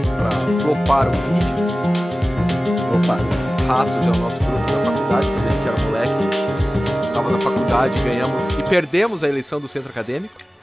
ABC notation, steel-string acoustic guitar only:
X:1
M:4/4
L:1/16
Q:"Swing 16ths" 1/4=110
K:Fm
V:1 name="Steel-string acoustic guitar" clef=bass
C, F, C, A, C, F,2 C, C, F, C, A, C, F,2 C, | C, F, C, A, C, F,2 C, C, F, C, A, C, F,2 C, | D, G, D, B, D, G,2 D, D, G, D, B, D, G,2 D, | D, G, D, B, D, G,2 D, D, G, D, B, D, G,2 D, |]